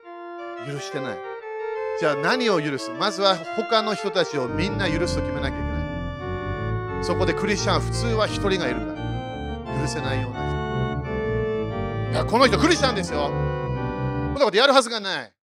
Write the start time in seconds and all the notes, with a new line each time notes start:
0.05 F4
0.38 D5
0.57 E5
0.75 G4 D5
0.91 C5
1.24 A#4
1.41 A4
1.59 A#4
1.75 C5
2.09 C#5
2.26 D5
2.44 E5
2.77 E4 C#5
2.95 D5
3.27 E5
3.44 F4 F5
3.79 G4
3.97 A4
4.13 G4 A#4
4.31 F4
4.47 G1 G2 D#4
4.64 A1 A2 D4
4.82 G1 G2 C5
4.98 F1 F2
5.32 D#1 D#2
5.51 D1 D2 D5
5.68 D#1 D#2
5.86 F1 F2
6.20 F#1 F#2 F#4
6.37 G1 G2
6.53 A1 A2
6.87 F#1 F#2 A4
7.06 G1 G2
7.39 A1 A2
7.56 A#1 A#2 G4 A#4
7.93 C5
8.09 D5
8.25 G1 G2 A#3 D#4 D#5
8.61 A1 A2 D4 F5
8.79 D#4
8.95 A#1 A#2 D4 G5
9.12 C4
9.30 D2 D3
9.48 A#3
9.65 C2 C3 A3 F4 A5
9.82 A#3
9.98 A1 A2 C4 G4
10.33 D2 D3 A3 F#4 F#5
10.68 C2 C3
10.86 D2 D3
11.04 C2 C3 A3 A4 D5
11.21 A#1 A#2
11.54 A1 A2
11.70 G1 G2 A#3 G4
11.89 A1 A2
12.05 A#1 A#2 C4
12.40 D2 D3 A#3 F4 D5
12.74 D#2 D#3 G#3 G#4
12.90 F2 F3
13.07 D#2 D#3 C4 F#4 B4
13.25 D2 D3
13.60 C2 C3
13.76 B1 B2 D4 G4
13.93 C2 C3
14.10 D2 D3